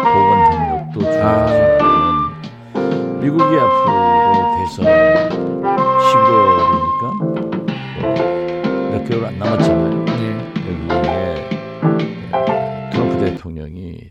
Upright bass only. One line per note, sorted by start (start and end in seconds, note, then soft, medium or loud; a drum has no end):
0.03 0.95 D#2 medium
1.00 1.91 A#1 medium
1.96 2.40 D#2 medium
2.44 2.88 A#2 medium
2.91 3.83 A#1 medium
3.87 4.31 G1 medium
4.34 4.79 D2 medium
4.81 5.58 A#1 medium
5.63 muted upright bass stroke soft
5.77 6.69 C2 medium
6.73 7.65 G1 medium
7.68 8.15 C2 medium
8.15 8.63 E2 medium
8.64 9.11 D2 medium
9.12 9.58 C2 medium
9.60 10.06 A1 medium
10.07 10.54 G1 medium
10.56 11.01 F1 medium
11.02 11.49 E1 medium
11.51 11.97 A1 medium
11.99 12.45 A#1 medium
12.47 12.93 C2 medium
12.93 13.37 E2 medium